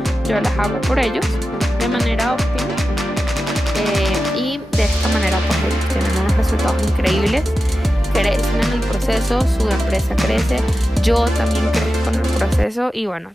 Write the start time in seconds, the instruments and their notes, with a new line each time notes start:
Already playing: string section D2 D3 C4 F4, synth pluck D3 A3 C4 G4, riser
0.05 supersaw synth C4 D4 F4 A4 D5, grand piano C4 C5, kick, snare, closed hi-hat
0.24 synth pluck D3 A3 C4 F4, closed hi-hat
0.35 supersaw synth C4 D4 F4 A4 D5
0.44 grand piano C4 C5, kick, snare, closed hi-hat
0.54 synth pluck D3 A3 C4 G4
0.64 supersaw synth C4 D4 F4 A4 D5, closed hi-hat
0.75 grand piano C4 C5
0.83 synth pluck D3 A3 C4 F4, supersaw synth C4 D4 F4 A4 E5, kick, snare, closed hi-hat
0.94 grand piano A3 A4
1.03 supersaw synth C4 D4 F4 A4 C5, closed hi-hat
1.22 synth pluck D3 A3 C4 F4, grand piano A3 A4, kick, snare, closed hi-hat
1.33 supersaw synth C4 D4 F4 A4 D5
1.42 closed hi-hat
1.52 synth pluck D3 G3 A#3 G4
1.61 string section G2 G3 A#3, supersaw synth A#3 D4 F4 G4 D5, grand piano D4 D5, kick, snare, closed hi-hat
1.80 synth pluck D3 G3 A#3 F4, snare, closed hi-hat
1.91 supersaw synth A#3 D4 F4 G4 D5
2.00 grand piano D4 D5, kick, snare, closed hi-hat
2.10 synth pluck D3 G3 A#3 G4
2.20 supersaw synth A#3 D4 F4 G4 D5, snare, closed hi-hat
2.31 grand piano D4 D5
2.39 supersaw synth D4 F4 G4 D5, grand piano D4 D5, kick, snare, closed hi-hat
2.58 synth pluck D3 G3 A#3 F4, snare, closed hi-hat
2.69 supersaw synth A#3 D4 F4 G4 D5
2.78 grand piano D4 D5, kick, snare, closed hi-hat
2.88 synth pluck D3 G3 A#3 G4
2.98 supersaw synth A#3 D4 F4 G4 D5, snare, closed hi-hat
3.09 grand piano D4 D5
3.17 string section C3 E4, supersaw synth A#3 D4 E4 G4 D5, grand piano D4 D5, kick, snare, closed hi-hat
3.28 snare
3.36 synth pluck D3 G3 A#3 E4, snare, closed hi-hat
3.47 supersaw synth A#3 D4 E4 G4 D5, snare
3.56 supersaw synth A#3 D4 G4 D5, grand piano D4 D5, kick, snare, closed hi-hat
3.67 snare
3.75 synth pluck D3 G3 A#3 E4, snare, closed hi-hat
3.86 supersaw synth A#3 D4 E4 G4 D5, snare
3.94 synth pluck D3 G3 A#3 E4, supersaw synth A#3 D4 E4 G4 D5, grand piano D4 D5, kick, snare, closed hi-hat
4.06 snare
4.14 synth pluck D3 G3 A#3 E4, supersaw synth A#3 D4 E4 G4 D5, grand piano D4 D5, snare, closed hi-hat
4.25 snare
4.73 sub bass D2, string section D3 A3 C4 F4, supersaw synth C4 D4 F4 A4 D5, grand piano D4 D5, kick, closed hi-hat, crash, downlifter
4.92 closed hi-hat
5.03 supersaw synth C4 D4 F4 A4 D5, closed hi-hat
5.12 grand piano D4 D5, closed hi-hat
5.23 closed hi-hat
5.27 closed hi-hat
5.32 supersaw synth C4 D4 F4 A4 D5, closed hi-hat
5.42 grand piano D4 D5
5.51 supersaw synth C4 D4 F4 A4 E5, snare, closed hi-hat
5.62 grand piano A3 A4
5.70 supersaw synth C4 D4 F4 A4 C5, closed hi-hat
5.81 closed hi-hat
5.90 grand piano C4 C5, closed hi-hat
6.01 supersaw synth C4 D4 F4 A4 D5, closed hi-hat
6.05 closed hi-hat
6.10 closed hi-hat
6.13 closed hi-hat
6.16 closed hi-hat
6.29 supersaw synth C4 D4 F4 A4 D5, grand piano C4 C5, kick, closed hi-hat
6.49 closed hi-hat
6.59 supersaw synth C4 D4 F4 A4 D5, closed hi-hat
6.68 grand piano C4 C5, closed hi-hat
6.79 closed hi-hat
6.83 closed hi-hat
6.87 supersaw synth C4 D4 F4 A4 D5, kick, closed hi-hat
6.98 grand piano C4 C5
7.07 supersaw synth C4 D4 F4 A4 E5, snare, closed hi-hat
7.18 grand piano A3 A4
7.26 supersaw synth C4 D4 A4 C5, kick, snare, closed hi-hat
7.37 closed hi-hat
7.46 grand piano A3 A4, closed hi-hat
7.56 supersaw synth C4 D4 F4 A4 D5, kick, closed hi-hat
7.61 closed hi-hat
7.65 closed hi-hat
7.69 closed hi-hat
7.72 closed hi-hat
7.85 sub bass G1, string section G3 D4 A#4, supersaw synth A#3 D4 F4 G4 D5, grand piano D4 D5, kick, closed hi-hat
8.04 closed hi-hat
8.15 supersaw synth A#3 D4 F4 G4 D5, closed hi-hat
8.24 grand piano D4 D5, closed hi-hat
8.35 closed hi-hat
8.39 closed hi-hat
8.43 supersaw synth A#3 D4 F4 G4 D5, closed hi-hat
8.54 grand piano D4 D5
8.63 supersaw synth A#3 D4 F4 G4 E5, snare, closed hi-hat
8.73 grand piano A#3 A#4
8.82 supersaw synth A#3 D4 F4 G4 C5, closed hi-hat
8.93 closed hi-hat
9.02 grand piano C4 C5, closed hi-hat
9.12 supersaw synth A#3 D4 F4 G4 D5, closed hi-hat
9.17 closed hi-hat
9.21 closed hi-hat
9.25 closed hi-hat
9.28 closed hi-hat
9.40 sub bass C2, string section C3 A#3 E4, supersaw synth A#3 C4 E4 G4 C5, grand piano E4 E5, kick, closed hi-hat
9.60 closed hi-hat
9.71 supersaw synth A#3 C4 E4 G4 C5, closed hi-hat
9.80 grand piano E4 E5, closed hi-hat
9.90 closed hi-hat
9.95 closed hi-hat
9.99 supersaw synth A#3 C4 E4 G4 C5, kick, closed hi-hat
10.10 grand piano D4 D5
10.19 supersaw synth A#3 C4 E4 G4 D5, snare, closed hi-hat
10.29 grand piano A#3 A#4
10.38 kick, snare, closed hi-hat
10.49 supersaw synth A#3 C4 E4 G4 D5, closed hi-hat
10.58 grand piano A3 A4, closed hi-hat
10.68 supersaw synth A#3 C4 E4 G4 C5, kick, closed hi-hat
10.73 closed hi-hat
10.77 closed hi-hat
10.81 closed hi-hat
10.84 closed hi-hat
10.96 sub bass D2, string section D3 A3 C4 F4, supersaw synth C4 D4 F4 A4 D5, grand piano D4 D5, kick, closed hi-hat
11.16 closed hi-hat
11.27 supersaw synth C4 D4 F4 A4 D5, closed hi-hat
11.36 grand piano D4 D5, closed hi-hat
11.46 closed hi-hat
11.51 closed hi-hat
11.55 supersaw synth C4 D4 F4 A4 D5, closed hi-hat
11.66 grand piano D4 D5
11.74 supersaw synth C4 D4 F4 A4 E5, snare, closed hi-hat
11.85 grand piano A3 A4
11.94 supersaw synth C4 D4 F4 A4 C5, closed hi-hat
12.05 closed hi-hat
12.13 grand piano C4 C5, closed hi-hat
12.24 supersaw synth C4 D4 F4 A4 D5, closed hi-hat
12.29 closed hi-hat
12.33 closed hi-hat
12.36 closed hi-hat
12.39 closed hi-hat
12.52 supersaw synth C4 D4 F4 A4 D5, grand piano C4 C5, kick, closed hi-hat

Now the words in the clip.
yo las hago por ellos de manera óptima. Eh, y de esta manera pues ellos tienen unos resultados increíbles crecen en el proceso, su empresa crece, yo también crezco en el proceso y bueno,